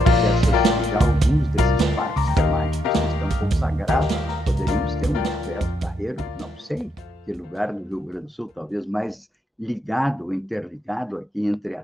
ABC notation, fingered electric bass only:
X:1
M:4/4
L:1/16
Q:"Swing" 1/4=104
K:Bb
V:1 name="Fingered electric bass" clef=bass
B,,,6 D,,4 C,,2 D,, z _D,, =D,, | E,,4 E,,3 G,, E,,2 E,,4 _D,,2 | D,,6 F,,4 D,,2 E,, z E,, =E,, | F,,6 F,,2 A,,2 F,,4 =E,,2 |]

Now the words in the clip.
dessas, já alguns desses parques temáticos que estão consagrados, poderíamos ter um Beto Carreiro, não sei que lugar no Rio Grande do Sul, talvez mais ligado, interligado aqui entre a